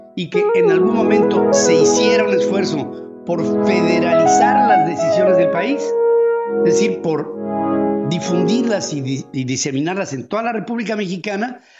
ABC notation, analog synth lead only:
X:1
M:7/8
L:1/16
Q:1/4=103
K:Elyd
V:1 name="Analog synth lead"
z2 G A F3 G B A c B G B- | B3 z8 z3 | e f g2 f2 e d c2 B A3- | A6- A z6 z |
z12 z2 |]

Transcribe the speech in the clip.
y que en algún momento se hiciera un esfuerzo por federalizar las decisiones del país, es decir, por difundirlas y, y, diseminarlas en toda la República Mexicana,